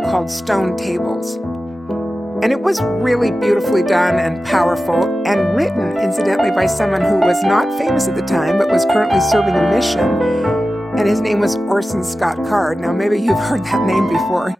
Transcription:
\new Staff \with { instrumentName = "Upright piano" } { \time 3/4 \key a \minor \tempo 4 = 137 << { e''2.~ | e''2 r4 | a'4. b'8 c''8 d''8 | e''4 d''4 c''4 |
d''4. e''8 d''8 f''8 | e''8 d''8 e''8 f''8 g''4 | c''4. d''8 e''8 f''8 | g''8 f''8 d''4 c''8 b'8 |
a'2.~ | a'2 r4 | a''4 b''8 c'''8 a''4 | } \\ { e,4 <a b e'>4 <a b e'>4 | e,4 <gis b e'>4 <gis b e'>4 | a,,4 <a c' e'>4 <a c' e'>4 | e,4 <c' e'>4 <a c' e'>4 |
g,,4 <b d' g'>4 <b d' g'>4 | d,4 <d' g'>4 <b d' g'>4 | c,4 <c' e' g'>4 <c' e' g'>4 | d,4 <a d' f'>4 <e, gis d' e'>4 |
a,,4 <a c' e'>4 <a c' e'>4 | e,4 <c' e'>4 <a c' e'>4 | a,,4 <a c' e'>2 | } >> }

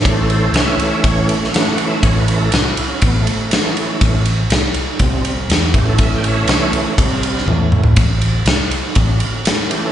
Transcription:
<<
  \new Staff \with { instrumentName = "Tonewheel organ" } { \time 4/4 \key a \mixolydian \tempo 4 = 121 <a' b' c''>8 <a' c''>8 <cis'' e''>8 <cis'' e''>8 cis''8 r8 \tuplet 3/2 { <f'' fis''>4 e''8 } | \tuplet 3/2 { cis''8 b'8 a'8 fis'8 e'8 cis'8 b8 a4~ } a4~ | a4~ a16 r2 r16 g'16 a'16 | e''16 g''16 <cis'' e''>4 r2 r8 |
r2. r8 g'16 a'16 | }
  \new Staff \with { instrumentName = "Tonewheel organ" } { \time 4/4 \key a \mixolydian <e a cis'>2. <e a cis'>4~ | <e a cis'>8 <e a cis'>8 r2 <e a cis'>4~ | <e a cis'>8 r4. <c g c'>8 r4 <e a cis'>8~ | <e a cis'>2 <c g c'>4 <e a cis'>8 r8 |
r2. r8 <e a cis'>8 | }
  \new Staff \with { instrumentName = "Fingered electric bass" } { \clef bass \time 4/4 \key a \mixolydian a,,4 c,8 r8 a,,8 r4. | a,,4 c,8 r8 a,,8 r4. | a,,4 c,8 r8 c,4 e,8 a,8 | a,,4 c,8 r8 c,4 e,8 a,8 |
a,,4 c,8 r8 a,,8 r4. | }
  \new DrumStaff \with { instrumentName = "Drums" } \drummode { \time 4/4 <bd cymr>8 cymr8 <cymr sn>8 cymr8 <bd cymr>8 cymr16 sn16 <cymr sn>8 cymr8 | <bd cymr>8 cymr8 <cymr sn>8 cymr8 <bd cymr>8 cymr8 <cymr sn>8 cymr8 | <bd cymr>8 cymr8 <cymr sn>8 cymr8 <bd cymr>8 cymr8 <cymr sn>8 <bd cymr>8 | <bd cymr>8 cymr8 <cymr sn>8 cymr8 <bd cymr>8 cymr16 sn16 tommh8 toml16 tomfh16 |
<bd cymr>8 cymr8 <cymr sn>8 cymr8 <bd cymr>8 cymr8 <cymr sn>8 cymr8 | }
>>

